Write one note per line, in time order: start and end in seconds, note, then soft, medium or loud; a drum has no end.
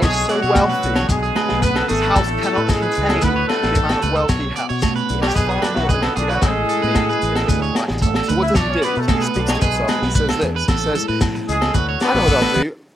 0.00 0.23 B1 medium
0.00 0.83 B2 medium
0.00 0.82 D3 medium
0.00 0.29 G#3 medium
0.00 0.29 G#4 medium
0.00 0.28 C#5 medium
0.00 kick medium
0.00 snare medium
0.00 muted conga soft
0.00 low agogo medium
0.00 shekere medium
0.29 1.05 F#3 medium
0.29 1.07 B3 medium
0.29 1.05 F#4 medium
0.29 0.42 D5 medium
0.29 snare soft
0.29 shekere medium
0.42 0.73 B2 medium
0.42 0.55 C#5 medium
0.42 shekere soft
0.55 0.83 C#4 medium
0.55 kick medium
0.55 snare medium
0.55 muted conga soft
0.55 high conga medium
0.55 low agogo medium
0.55 shekere loud
0.69 0.95 B4 medium
0.69 shekere soft
0.83 1.03 B1 medium
0.83 2.96 D3 medium
0.83 1.07 C#4 medium
0.83 shekere medium
0.95 1.08 C#5 medium
0.95 snare medium
0.95 low agogo medium
0.95 shekere soft
1.08 1.29 B1 loud
1.08 1.64 B2 medium
1.08 1.62 G#3 medium
1.08 1.62 G#4 medium
1.08 muted clean electric guitar stroke medium
1.08 kick medium
1.08 muted conga soft
1.08 shekere loud
1.23 1.35 G#4 medium
1.23 shekere soft
1.35 2.14 B3 medium
1.35 1.61 B4 medium
1.35 snare medium
1.35 muted conga soft
1.35 high conga medium
1.35 low agogo medium
1.49 1.81 B1 medium
1.49 snare medium
1.61 1.90 C#3 medium
1.61 1.88 B3 medium
1.61 1.88 B4 loud
1.61 1.75 B4 medium
1.61 kick medium
1.61 high conga medium
1.61 shekere medium
1.75 1.88 A4 medium
1.75 snare medium
1.75 low agogo medium
1.87 2.10 G#1 loud
1.87 2.16 B2 medium
1.87 2.64 A3 medium
1.87 2.01 G#4 medium
1.87 2.64 A4 medium
1.87 shekere medium
2.02 2.15 B4 medium
2.02 shekere soft
2.14 2.36 A1 loud
2.14 3.23 A2 medium
2.14 2.40 A4 medium
2.14 kick medium
2.14 snare medium
2.14 muted conga soft
2.14 low agogo medium
2.14 shekere medium
2.41 3.20 A3 medium
2.41 2.55 A4 medium
2.41 snare soft
2.41 shekere medium
2.55 2.87 A2 medium
2.55 2.68 B4 medium
2.55 shekere soft
2.68 3.22 G#3 medium
2.68 3.20 C#4 medium
2.68 3.22 G#4 medium
2.68 2.82 A4 medium
2.68 kick loud
2.68 snare medium
2.68 muted conga soft
2.68 high conga loud
2.68 low agogo medium
2.68 shekere medium
2.82 3.08 B4 medium
2.82 shekere soft
2.95 3.17 C#2 medium
2.95 3.20 E3 medium
2.95 3.23 E4 medium
2.95 shekere medium
3.09 3.22 A4 medium
3.09 snare medium
3.09 low agogo medium
3.09 shekere soft
3.22 3.43 D2 medium
3.22 3.74 D3 medium
3.22 4.27 A3 medium
3.22 3.49 B3 medium
3.22 3.49 D4 medium
3.22 4.27 F#4 medium
3.22 3.35 B4 medium
3.22 3.49 B4 medium
3.22 kick medium
3.22 snare soft
3.22 muted conga soft
3.22 high conga loud
3.22 shekere loud
3.36 3.48 C#5 medium
3.48 4.25 A3 medium
3.48 3.63 B3 medium
3.48 4.25 A4 medium
3.48 3.74 B4 medium
3.48 snare medium
3.48 low agogo medium
3.62 3.93 A1 medium
3.62 4.30 D4 soft
3.62 snare medium
3.62 shekere soft
3.75 4.02 D3 medium
3.75 3.88 A4 medium
3.75 kick medium
3.75 high conga medium
3.75 shekere loud
3.89 4.02 A4 medium
3.89 snare medium
3.89 low agogo medium
3.89 shekere soft
4.02 4.23 C#2 medium
4.02 4.15 B4 medium
4.02 muted nylon-string guitar stroke medium
4.02 high conga medium
4.02 shekere medium
4.16 4.28 A4 medium
4.16 shekere soft
4.29 4.50 B1 loud
4.29 5.09 B2 medium
4.29 4.55 C#5 medium
4.29 kick medium
4.29 snare medium
4.29 muted conga soft
4.29 low agogo medium
4.29 shekere loud
4.56 5.33 B3 medium
4.56 4.69 D5 medium
4.56 shekere medium
4.69 5.00 B2 medium
4.69 4.81 C#5 medium
4.69 shekere soft
4.82 5.34 C#4 medium
4.82 4.95 C#5 medium
4.82 kick medium
4.82 snare medium
4.82 muted conga soft
4.82 high conga loud
4.82 low agogo medium
4.82 shekere medium
4.96 5.21 B4 medium
4.96 shekere soft
5.09 5.30 B1 medium
5.09 6.16 D3 medium
5.09 5.23 E4 medium
5.09 shekere medium
5.22 5.35 G3 medium
5.22 5.36 F#4 medium
5.22 5.35 G4 medium
5.22 5.35 C#5 medium
5.22 snare medium
5.22 low agogo medium
5.22 shekere soft
5.35 5.56 B1 medium
5.35 6.17 B2 medium
5.35 5.49 G#3 medium
5.35 5.49 G#4 medium
5.35 5.48 B4 medium
5.35 kick medium
5.35 snare soft
5.35 muted conga soft
5.35 shekere loud
5.49 5.62 B3 medium
5.49 5.62 G#4 medium
5.49 shekere soft
5.61 5.75 D3 medium
5.61 5.75 D4 medium
5.61 5.88 B4 medium
5.61 snare medium
5.61 muted conga soft
5.61 high conga medium
5.61 low agogo medium
5.61 shekere medium
5.75 6.07 B1 medium
5.75 5.89 F#3 medium
5.75 5.89 F#4 medium
5.75 snare medium
5.89 6.03 G#3 medium
5.89 6.40 D4 medium
5.89 6.03 G#4 medium
5.89 6.02 B4 medium
5.89 kick medium
5.89 high conga medium
5.89 shekere medium
6.02 6.16 B3 medium
6.02 6.15 A4 medium
6.02 snare medium
6.02 low agogo medium
6.16 6.37 B1 loud
6.16 6.30 D3 medium
6.16 6.40 E3 medium
6.16 6.30 D4 medium
6.16 6.29 G#4 medium
6.16 6.40 G#4 medium
6.16 shekere medium
6.29 6.43 F#3 medium
6.29 6.43 F#4 medium
6.29 6.42 B4 medium
6.29 shekere soft
6.42 6.63 A1 medium
6.42 7.49 A2 medium
6.42 7.21 E3 medium
6.42 8.03 G#3 medium
6.42 6.68 G#3 medium
6.42 6.94 C#4 medium
6.42 8.03 G#4 medium
6.42 6.68 A4 medium
6.42 kick loud
6.42 snare medium
6.42 muted conga soft
6.42 low agogo medium
6.42 shekere medium
6.69 7.46 G#3 medium
6.69 6.82 A4 medium
6.69 shekere medium
6.82 7.13 A2 medium
6.82 6.95 B4 medium
6.82 shekere soft
6.95 7.09 A4 medium
6.95 kick medium
6.95 snare medium
6.95 muted conga soft
6.95 high conga medium
6.95 low agogo medium
6.95 shekere medium
7.09 7.35 B4 medium
7.09 shekere soft
7.22 7.43 A1 medium
7.22 7.46 C#4 medium
7.22 shekere medium
7.35 7.48 A4 medium
7.35 snare medium
7.35 low agogo medium
7.35 shekere soft
7.48 7.69 D2 loud
7.48 8.01 D3 medium
7.48 7.61 B4 medium
7.48 kick medium
7.48 snare soft
7.48 muted conga soft
7.48 high conga loud
7.48 shekere loud
7.62 7.75 C#5 medium
7.62 shekere soft
7.75 8.53 D4 medium
7.75 snare medium
7.75 muted conga soft
7.75 low agogo medium
7.75 shekere medium
7.88 8.20 A1 medium
7.88 snare medium
8.02 8.29 D3 medium
8.02 8.15 A4 medium
8.02 kick medium
8.02 high conga medium
8.02 shekere medium
8.14 8.28 A4 medium
8.14 snare medium
8.14 low agogo medium
8.28 8.50 D2 medium
8.28 8.55 C#3 medium
8.28 8.41 B4 medium
8.28 high conga medium
8.28 shekere medium
8.42 8.55 E4 medium
8.42 8.55 E5 medium
8.42 shekere soft
8.54 8.76 B1 loud
8.54 9.35 B2 medium
8.54 8.70 D4 medium
8.54 8.81 C#5 medium
8.54 8.70 D5 medium
8.54 kick medium
8.54 snare medium
8.54 low agogo medium
8.54 shekere medium
8.71 8.83 C#4 medium
8.71 8.83 C#5 medium
8.82 9.59 B3 medium
8.82 8.96 B3 medium
8.82 8.96 B4 medium
8.82 8.95 D5 medium
8.82 snare soft
8.82 shekere medium
8.96 9.26 B2 medium
8.96 9.10 A3 medium
8.96 9.10 A4 medium
8.96 shekere soft
9.08 9.23 G#3 medium
9.08 9.59 C#4 medium
9.08 9.23 G#4 medium
9.08 9.21 A4 medium
9.08 kick medium
9.08 snare medium
9.08 muted conga soft
9.08 high conga loud
9.08 low agogo medium
9.08 shekere medium
9.22 9.47 B4 medium
9.22 shekere soft
9.26 9.37 B3 medium
9.34 9.56 B1 medium
9.34 10.42 D3 medium
9.34 9.50 D3 medium
9.34 9.50 D4 medium
9.34 9.59 F#4 medium
9.34 shekere medium
9.48 10.03 G#3 medium
9.48 10.03 G#4 medium
9.48 9.61 C#5 medium
9.48 snare medium
9.48 low agogo medium
9.48 shekere soft
9.61 9.82 B1 loud
9.61 10.41 B2 medium
9.61 9.75 B4 medium
9.61 kick medium
9.61 muted conga soft
9.61 shekere loud
9.75 muted clean electric guitar stroke medium
9.75 shekere soft
9.88 10.65 G#3 medium
9.88 10.14 B4 medium
9.88 snare medium
9.88 muted conga soft
9.88 high conga medium
9.88 low agogo medium
9.88 shekere medium
10.02 10.32 B1 medium
10.02 snare medium
10.15 10.66 D4 medium
10.15 10.28 B4 medium
10.15 kick medium
10.15 high conga medium
10.15 shekere medium
10.29 10.42 A4 medium
10.29 snare medium
10.29 low agogo medium
10.41 10.62 E2 medium
10.41 10.65 E3 medium
10.41 10.66 G#4 medium
10.41 muted clean electric guitar stroke medium
10.41 shekere medium
10.56 10.68 B4 medium
10.68 10.89 A1 loud
10.68 11.75 A2 medium
10.68 10.94 A4 medium
10.68 kick loud
10.68 snare medium
10.68 low agogo medium
10.68 shekere medium
10.83 shekere soft
10.95 11.72 G#3 medium
10.95 11.08 A4 medium
10.95 low conga medium
10.95 shekere medium
11.08 11.39 A2 loud
11.08 11.21 B4 medium
11.08 shekere soft
11.21 11.48 C#4 medium
11.21 muted clean electric guitar stroke medium
11.21 kick loud
11.21 snare medium
11.21 muted conga soft
11.21 high conga medium
11.21 low conga medium
11.21 low agogo medium
11.21 shekere medium
11.35 muted clean electric guitar stroke medium
11.35 shekere soft
11.48 11.68 C#2 medium
11.48 11.72 E3 medium
11.48 11.73 G#3 medium
11.48 11.72 C#4 medium
11.48 11.73 G#4 medium
11.48 shekere medium
11.61 11.74 A4 medium
11.61 snare medium
11.61 low agogo medium
11.74 11.95 D2 medium
11.74 12.63 D3 medium
11.74 12.28 F#3 medium
11.74 12.28 F#4 medium
11.74 11.87 B4 medium
11.74 kick medium
11.74 muted conga soft
11.74 high conga loud
11.74 shekere loud
11.89 12.01 C#5 medium
12.00 12.63 B3 loud
12.00 12.63 D4 medium
12.00 12.63 B4 loud
12.00 12.27 D5 medium
12.00 snare medium
12.00 muted conga soft
12.00 low agogo medium
12.00 shekere medium
12.14 12.44 A1 medium
12.14 snare medium
12.14 shekere soft
12.28 12.54 F#4 medium
12.28 12.41 A4 medium
12.28 kick medium
12.28 high conga medium
12.28 shekere loud
12.41 12.54 A4 medium
12.41 snare medium
12.41 high conga medium
12.41 low agogo medium
12.54 12.63 D2 medium
12.54 12.63 A3 medium
12.54 12.63 F#4 medium
12.54 12.63 B4 medium
12.54 high tom medium
12.54 low conga medium
12.54 shekere medium